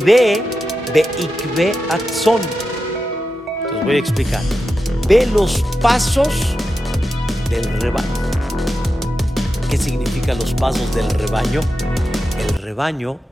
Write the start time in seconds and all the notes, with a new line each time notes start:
Already playing: B3 B4, riser
0.00 F#4, closed hi-hat
0.18 E5, closed hi-hat
0.35 E4, closed hi-hat
0.52 closed hi-hat
0.61 closed hi-hat
0.69 E5, closed hi-hat
0.87 B4, closed hi-hat
1.04 closed hi-hat
1.13 closed hi-hat
1.22 E4, closed hi-hat
1.39 E4, closed hi-hat
1.56 B4, closed hi-hat
1.74 E4, closed hi-hat
1.91 E4, closed hi-hat
2.00 closed hi-hat
2.08 E5, closed hi-hat
2.26 B4, closed hi-hat
2.43 closed hi-hat
2.52 closed hi-hat
2.60 F#4, closed hi-hat
2.78 F#4
2.95 E5
3.13 E4
3.47 E5, swell
3.65 G4
3.82 high tom
3.91 high tom
3.99 E4
4.08 mid tom
4.16 E1 B3 E4 B4, kick, closed hi-hat, crash, impact
4.25 snare
4.34 closed hi-hat
4.51 snare, closed hi-hat
4.60 closed hi-hat
4.68 kick, closed hi-hat
4.77 cross-stick, snare
4.86 closed hi-hat
5.03 E1, kick, closed hi-hat
5.20 snare, closed hi-hat
5.38 closed hi-hat, open hi-hat
5.47 snare
5.55 E1, kick, closed hi-hat
5.64 snare
5.72 closed hi-hat
5.81 snare
5.90 snare, closed hi-hat
5.99 closed hi-hat
6.07 kick, snare, closed hi-hat
6.25 closed hi-hat
6.42 E1, kick, snare, closed hi-hat
6.51 closed hi-hat
6.59 snare, closed hi-hat
6.68 kick, cross-stick, snare
6.77 closed hi-hat
6.85 snare
6.94 E1, kick, closed hi-hat
7.03 snare
7.11 closed hi-hat
7.29 snare, closed hi-hat
7.37 closed hi-hat
7.46 kick, closed hi-hat
7.55 cross-stick, snare
7.63 closed hi-hat
7.81 E1, kick, closed hi-hat
7.98 snare, closed hi-hat
8.15 closed hi-hat, open hi-hat
8.24 snare
8.33 F#1, kick, closed hi-hat
8.41 snare
8.50 E1, closed hi-hat
8.59 snare
8.67 snare, closed hi-hat
8.76 closed hi-hat
8.85 kick, snare, closed hi-hat
9.02 E1, closed hi-hat
9.19 kick, snare, closed hi-hat
9.28 closed hi-hat
9.37 snare, closed hi-hat
9.45 kick, cross-stick
9.54 closed hi-hat
9.63 snare
9.71 E1 F#4, kick, closed hi-hat
9.80 snare
9.89 closed hi-hat
10.06 snare, closed hi-hat
10.15 closed hi-hat
10.23 kick, closed hi-hat
10.32 cross-stick, snare
10.41 closed hi-hat
10.58 E1, kick, closed hi-hat
10.75 snare, closed hi-hat
10.93 closed hi-hat, open hi-hat
11.01 snare
11.10 E1, kick, closed hi-hat
11.19 snare
11.27 closed hi-hat
11.36 snare
11.45 snare, closed hi-hat
11.53 closed hi-hat
11.62 kick, snare, closed hi-hat
11.79 closed hi-hat
11.97 E1, kick, snare, closed hi-hat
12.05 closed hi-hat
12.14 snare, closed hi-hat
12.23 kick, cross-stick, snare
12.31 closed hi-hat
12.40 snare
12.49 E1, kick, closed hi-hat